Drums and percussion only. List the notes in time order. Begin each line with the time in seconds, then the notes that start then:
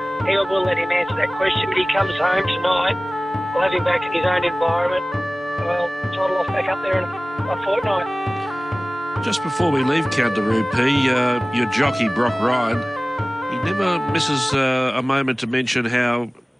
0.20 frame drum
0.65 frame drum
1.10 frame drum
1.33 frame drum
1.55 frame drum
2.00 frame drum
2.23 frame drum
2.44 frame drum
2.89 frame drum
3.34 frame drum
3.57 frame drum
3.78 frame drum
4.02 frame drum
4.23 frame drum
4.68 frame drum
4.93 frame drum
5.14 frame drum
5.58 frame drum
6.03 frame drum
6.25 frame drum
6.48 frame drum
6.71 frame drum
6.93 frame drum
7.38 frame drum
7.61 frame drum
7.83 frame drum
8.06 frame drum
8.27 frame drum
8.72 frame drum
9.16 frame drum
9.38 frame drum
9.60 frame drum
10.05 frame drum
10.27 frame drum
10.50 frame drum
10.96 frame drum
11.41 frame drum
11.63 frame drum
11.85 frame drum
12.08 frame drum
12.28 frame drum
12.73 frame drum
12.97 frame drum
13.19 frame drum
13.41 frame drum
13.63 frame drum
14.08 frame drum
14.32 frame drum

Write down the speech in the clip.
He we'll let him answer that question, but he comes home tonight. We'll have him back in his own environment. Well, title off back up there in a fortnight. Just before we leave Count De Rupee, uh, your jockey Brock Ryan, he never misses uh, a moment to mention how